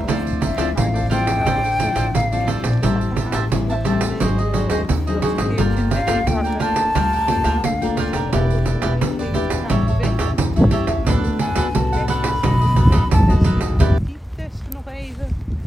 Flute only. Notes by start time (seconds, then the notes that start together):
0.42 E5
0.78 F5
1.11 G5
2.16 F5
5.92 F5
6.27 G5
6.61 A5
7.65 F5
11.40 G#5
11.76 A5
12.09 B5
13.13 A5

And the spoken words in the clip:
Of, maar dan zie je wel dat ze ineens de pakken hagelslag gaan lezen. Of dat ze een keertje een dukkie pakken. Nou, en dan, dan zie je al dat die ontwikkeling gaat verbeteren. Nou, doen we natuurlijk de testjes, de visuele testen en auditieve testen nog even.